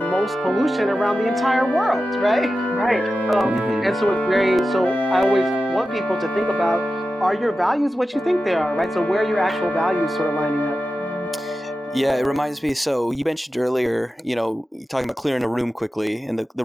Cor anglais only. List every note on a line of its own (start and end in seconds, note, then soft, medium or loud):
0.00 0.96 F4 medium
0.94 1.91 G4 medium
1.91 2.40 G4 medium
2.39 2.89 F4 medium
2.87 3.84 E4 medium
3.85 4.86 F4 medium
4.85 5.88 G4 medium
5.88 7.71 F4 medium
8.14 12.48 F4 medium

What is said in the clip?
most pollution around the entire world, right? right Um, Mhm. And so it's very, so I always want people to think about are your values what you think they are, right? So where are your actual values sort of lining up? Yeah, it reminds me. So you mentioned earlier, you know, talking about clearing a room quickly, and the, the